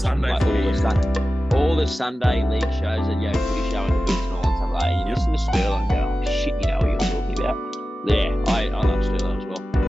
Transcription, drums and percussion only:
0.41 kick loud
0.41 closed hi-hat medium
0.78 closed hi-hat soft
0.90 closed hi-hat soft
0.96 kick medium
1.03 closed hi-hat medium
1.15 cross-stick loud
1.15 closed hi-hat medium
1.51 kick medium
1.51 closed hi-hat medium
1.88 closed hi-hat medium
2.24 kick medium
2.61 cross-stick loud
2.61 closed hi-hat medium
3.34 kick loud
3.34 closed hi-hat medium
3.34 crash medium
3.71 closed hi-hat medium
3.89 kick medium
4.07 snare loud
4.07 closed hi-hat medium
4.44 kick medium
4.44 closed hi-hat medium
4.80 closed hi-hat medium
5.17 kick loud
5.53 snare loud
5.53 closed hi-hat medium
5.90 kick loud
6.27 closed hi-hat medium
6.63 closed hi-hat medium
6.81 kick medium
7.00 snare loud
7.00 closed hi-hat medium
7.37 closed hi-hat medium
7.73 closed hi-hat medium
8.10 kick loud
8.46 snare loud
8.46 closed hi-hat medium
8.83 kick loud
9.19 closed hi-hat medium
9.56 closed hi-hat medium
9.74 kick medium

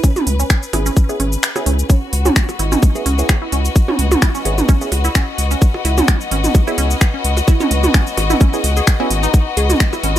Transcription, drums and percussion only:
0.04 kick loud
0.04 shaker medium
0.16 mid tom loud
0.16 shaker soft
0.27 open hi-hat medium
0.40 shaker soft
0.50 finger snap loud
0.50 kick loud
0.50 shaker medium
0.63 shaker soft
0.73 open hi-hat medium
0.73 percussion blips soft
0.86 shaker soft
0.97 kick loud
0.97 shaker medium
1.09 shaker soft
1.20 open hi-hat medium
1.33 shaker soft
1.43 finger snap medium
1.43 shaker medium
1.56 percussion blips soft
1.56 shaker soft
1.66 open hi-hat medium
1.79 shaker soft
1.90 kick loud
1.90 shaker medium
2.13 open hi-hat medium
2.26 mid tom loud
2.26 shaker soft
2.36 finger snap loud
2.36 kick loud
2.36 shaker medium
2.49 percussion blips soft
2.49 shaker soft
2.59 open hi-hat medium
2.72 mid tom medium
2.72 shaker soft
2.83 kick loud
2.83 shaker medium
2.95 shaker soft
3.06 open hi-hat medium
3.19 shaker soft
3.29 finger snap loud
3.29 kick loud
3.29 percussion blips soft
3.29 shaker medium
3.52 open hi-hat medium
3.65 shaker soft
3.76 kick loud
3.76 shaker medium
3.88 mid tom medium
3.99 open hi-hat loud
4.12 mid tom loud
4.12 percussion blips soft
4.12 shaker soft
4.22 finger snap loud
4.22 kick loud
4.22 shaker medium
4.35 shaker soft
4.45 open hi-hat loud
4.58 mid tom medium
4.58 shaker soft
4.69 kick loud
4.69 shaker medium
4.81 shaker soft
4.92 open hi-hat medium
4.92 percussion blips soft
5.05 shaker soft
5.15 finger snap loud
5.15 kick loud
5.15 shaker medium
5.38 open hi-hat loud
5.51 shaker soft
5.62 kick loud
5.62 shaker medium
5.74 percussion blips soft
5.85 open hi-hat loud
5.98 mid tom loud
5.98 shaker soft
6.08 finger snap medium
6.08 kick loud
6.08 shaker medium
6.21 shaker soft
6.31 open hi-hat medium
6.44 mid tom medium
6.44 shaker soft
6.55 kick loud
6.55 percussion blips soft
6.55 shaker medium
6.67 shaker soft
6.78 open hi-hat medium
6.91 shaker soft
7.01 finger snap medium
7.01 kick loud
7.01 shaker medium
7.24 open hi-hat loud
7.37 percussion blips soft
7.37 shaker soft
7.48 kick loud
7.48 shaker medium
7.60 mid tom medium
7.60 shaker soft
7.71 open hi-hat loud
7.84 mid tom medium
7.84 shaker soft
7.94 finger snap medium
7.94 kick loud
7.94 shaker soft
8.07 shaker soft
8.17 open hi-hat medium
8.17 percussion blips soft
8.30 mid tom medium
8.30 shaker soft
8.41 kick loud
8.41 shaker soft
8.53 shaker soft
8.64 open hi-hat loud
8.77 shaker soft
8.87 finger snap medium
8.87 kick loud
8.87 shaker medium
9.00 percussion blips soft
9.11 open hi-hat loud
9.23 shaker soft
9.34 kick loud
9.34 shaker medium
9.57 open hi-hat medium
9.70 mid tom medium
9.70 shaker soft
9.80 finger snap medium
9.80 kick loud
9.80 shaker medium
9.93 percussion blips soft
9.93 shaker soft
10.03 open hi-hat medium

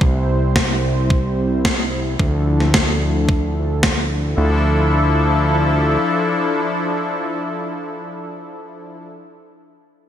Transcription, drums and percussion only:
0.01 kick loud
0.56 kick loud
0.56 snare loud
1.10 kick loud
1.65 kick loud
1.65 snare loud
2.19 kick loud
2.60 snare soft
2.74 kick loud
2.74 snare loud
3.29 kick loud
3.83 kick loud
3.83 snare loud

